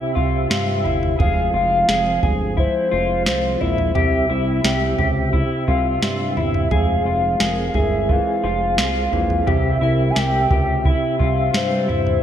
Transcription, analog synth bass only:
0.17 0.47 C2 medium
0.51 0.86 G2 medium
0.85 1.16 G1 medium
1.20 1.50 F1 medium
1.54 1.84 F1 loud
1.89 2.19 F1 medium
2.23 2.69 G1 medium
2.93 3.28 F1 medium
3.27 3.57 C2 medium
3.61 3.92 A#1 loud
3.96 4.26 C2 loud
4.30 4.61 C2 medium
4.64 4.95 C2 loud
4.99 5.45 C#2 medium
5.68 5.99 C2 medium
6.02 6.38 G2 medium
6.37 6.67 G1 medium
6.71 7.02 F1 medium
7.05 7.36 F1 medium
7.40 7.71 F1 loud
7.75 8.20 G1 medium
8.44 8.79 F1 medium
8.78 9.09 C2 medium
9.12 9.43 A#1 medium
9.47 9.78 C2 loud
9.82 10.12 C2 medium
10.16 10.47 C2 loud
10.51 10.96 C#2 medium
11.20 11.50 C2 medium
11.54 11.90 G2 medium
11.89 12.19 G1 medium

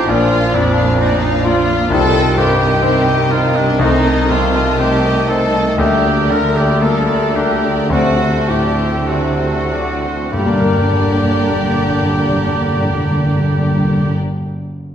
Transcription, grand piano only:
0.00 0.12 A1 medium
0.00 0.11 A2 soft
0.00 0.11 D#4 medium
0.00 0.11 F4 medium
0.08 1.87 A#1 medium
0.53 1.27 F2 medium
0.98 1.72 D4 medium
1.45 1.91 F4 medium
1.90 3.76 C2 medium
2.37 3.12 G2 medium
2.82 3.60 C4 medium
3.30 3.80 D#4 medium
3.79 5.74 C2 medium
4.30 5.09 C3 medium
4.79 5.59 C4 medium
5.27 5.78 D#4 medium
5.78 7.87 D2 medium
6.30 7.15 D3 medium
6.82 7.69 A#3 medium
7.35 7.91 D4 soft
7.90 10.28 D2 medium
8.48 9.45 A2 soft
9.09 10.09 C4 soft
9.72 10.33 D4 soft
10.32 14.14 G2 soft
10.39 14.22 G3 soft
10.46 14.28 A#3 soft
10.52 14.35 D4 soft
10.60 14.42 A#4 soft

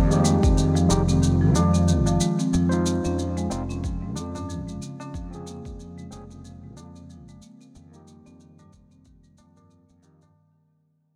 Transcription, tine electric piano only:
0.09 0.86 G#3 medium
0.09 0.87 D#4 medium
0.09 0.88 G4 medium
0.89 1.00 G#3 medium
0.89 1.01 D#4 medium
0.89 1.01 G4 medium
2.69 3.47 D#4 medium
2.69 3.46 C5 medium
2.73 3.48 F4 medium
3.50 3.61 C4 medium
3.50 3.62 D#4 medium
3.50 3.62 F4 medium
5.31 6.07 C4 medium
5.31 6.09 G#4 medium
6.11 6.22 C4 medium
6.11 6.23 C#4 medium
6.11 6.23 G#4 medium
7.91 8.68 A#3 medium
7.91 8.69 D#4 medium
7.96 8.70 G4 medium
10.02 10.20 A#3 medium
10.02 10.21 D#4 medium
10.02 10.21 G4 medium

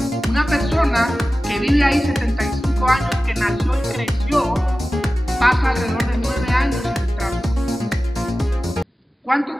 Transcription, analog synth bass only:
0.12 0.19 A#2 medium
0.24 0.32 A#1 loud
0.48 0.56 A#1 medium
0.60 0.73 A#1 medium
0.72 0.80 C#2 loud
0.96 1.04 F2 medium
1.08 1.15 F2 medium
1.20 1.28 G#1 loud
1.44 1.52 G#1 medium
1.56 1.63 G#1 medium
1.68 1.76 F2 loud
1.92 2.00 F2 loud
2.04 2.11 F2 medium
2.16 2.24 C#2 loud
2.40 2.48 C#2 loud
2.52 2.59 C#2 medium
2.64 2.72 A#1 loud
2.88 2.96 A#1 medium
3.00 3.07 A#1 medium
3.12 3.20 G#1 loud
3.36 3.44 A#1 medium
3.48 3.56 A#1 medium
3.60 3.68 A#2 loud
3.84 3.92 A#2 medium
3.96 4.04 A#2 medium
4.08 4.16 A#1 loud
4.32 4.40 A#1 loud
4.44 4.57 A#1 medium
4.56 4.64 C2 loud
4.80 4.88 D#2 medium
4.92 5.00 D#2 medium
5.04 5.12 A#1 loud
5.28 5.36 A#1 medium
5.40 5.47 A#1 medium
5.52 5.60 F2 loud
5.76 5.84 F2 medium
5.88 5.96 F2 medium
6.00 6.08 C2 loud
6.24 6.32 C2 loud
6.36 6.44 C2 medium
6.48 6.56 A#1 loud
6.72 6.80 A#1 medium
6.84 6.92 A#1 medium
6.96 7.04 G#1 loud
7.20 7.28 A#1 medium
7.32 7.40 A#1 medium
7.44 7.52 A#2 loud
7.68 7.76 A#2 medium
7.80 7.87 A#2 medium
7.92 8.00 A#1 loud
8.16 8.24 A#1 medium
8.28 8.41 A#1 medium
8.40 8.48 C#2 loud
8.64 8.72 F2 medium
8.76 8.82 F2 medium

